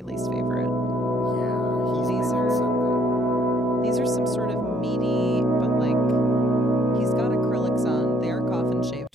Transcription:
0.02 tuba B1, trombone B2, euphonium G#3, flugelhorn E4, cornet B4
4.62 tuba B1, trombone B2, euphonium A3, flugelhorn D#4, cornet C#5

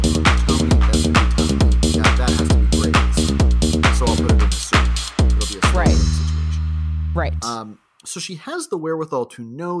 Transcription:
0.04 fm bass D#2, open hi-hat
0.15 fm bass D#2, closed hi-hat
0.26 kick, clap, closed hi-hat
0.37 closed hi-hat
0.49 fm bass D#2, open hi-hat
0.60 fm bass D#2, closed hi-hat
0.71 kick, closed hi-hat
0.82 clap
0.93 fm bass D#2, open hi-hat
1.05 fm bass D#2, closed hi-hat
1.16 kick, clap, closed hi-hat
1.38 fm bass D#2, open hi-hat
1.49 fm bass C#2, closed hi-hat
1.61 kick, closed hi-hat
1.72 closed hi-hat
1.83 fm bass D#2, open hi-hat
1.94 fm bass D#2, closed hi-hat
2.05 kick, clap, closed hi-hat
2.16 closed hi-hat
2.28 fm bass D#2, open hi-hat
2.39 fm bass D#2, closed hi-hat
2.50 kick, closed hi-hat
2.72 fm bass D#2, open hi-hat
2.84 fm bass D#2, closed hi-hat
2.95 kick, clap, closed hi-hat
3.17 fm bass D#2, open hi-hat
3.28 fm bass C#2, closed hi-hat
3.40 kick, closed hi-hat
3.51 closed hi-hat
3.62 fm bass D#2, open hi-hat
3.73 fm bass D#2, closed hi-hat
3.84 kick, clap, closed hi-hat
3.96 closed hi-hat
4.07 fm bass D#2, open hi-hat
4.18 fm bass D#2, closed hi-hat
4.29 kick, closed hi-hat
4.40 clap, closed hi-hat
4.52 open hi-hat
4.63 closed hi-hat
4.74 kick, clap, closed hi-hat
4.85 closed hi-hat
4.96 open hi-hat
5.08 closed hi-hat
5.19 kick, closed hi-hat
5.30 closed hi-hat
5.41 open hi-hat
5.52 closed hi-hat
5.64 kick, clap, closed hi-hat
5.75 closed hi-hat
5.86 fm bass D#2, kick, crash

